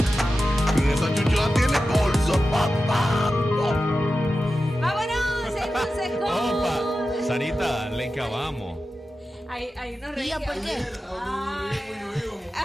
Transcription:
Already playing: clean electric guitar G#2 B2 D#3, string section B2 G#4 A#4 D#5, downlifter
0.00 808-style bass G#1, clean electric guitar G#3
0.06 closed hi-hat
0.13 closed hi-hat
0.19 clean electric guitar A#3, clap, closed hi-hat
0.39 clean electric guitar G#3, closed hi-hat
0.58 clean electric guitar D#3, closed hi-hat
0.68 clap
0.78 808-style bass G#1, clean electric guitar B2, kick, closed hi-hat
0.97 clean electric guitar G#2, closed hi-hat
1.17 clean electric guitar B2, closed hi-hat
1.26 kick
1.36 clean electric guitar D#3, closed hi-hat
1.56 clean electric guitar G#3, kick, closed hi-hat
1.62 closed hi-hat
1.69 closed hi-hat
1.75 clean electric guitar A#3, clap, closed hi-hat
1.95 clean electric guitar G#3, kick, closed hi-hat
2.14 clean electric guitar D#3, kick, closed hi-hat
2.34 clean electric guitar B2, kick, closed hi-hat
2.53 clean electric guitar G#2
2.72 clean electric guitar B2
2.92 clean electric guitar D#3
3.12 clean electric guitar G#3
3.32 clean electric guitar A#3
3.51 clean electric guitar G#3
3.70 clean electric guitar D#3
3.89 clean electric guitar B2
5.65 string section B3 G#4 A#4 D#5

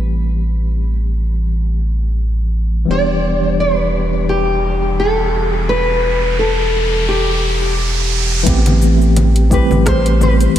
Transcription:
Already playing: analog synth bass A1, tine electric piano E3 G3 A3 C4 G4
2.85 analog synth bass E1, tine electric piano E3 G3 B3, riser
2.90 tine electric piano D4 G4, nylon-string guitar D5
3.44 nylon-string guitar C5
3.60 nylon-string guitar B4
4.29 nylon-string guitar G4
5.00 nylon-string guitar A4
5.69 nylon-string guitar B4
6.39 nylon-string guitar A4
7.08 nylon-string guitar G4
8.43 analog synth bass A1, tine electric piano E3 A3 B3, kick, closed hi-hat, shaker
8.48 tine electric piano C4 G4
8.66 closed hi-hat, low conga
8.82 shaker
9.01 shaker
9.16 closed hi-hat, low conga, shaker
9.36 closed hi-hat
9.50 tine electric piano E3 G3 A3 C4 G4, nylon-string guitar B4, kick, shaker
9.70 analog synth bass A1, low conga, shaker
9.86 nylon-string guitar C5, kick, cross-stick, closed hi-hat, shaker
10.06 closed hi-hat
10.21 nylon-string guitar B4, low conga, shaker
10.41 closed hi-hat, shaker

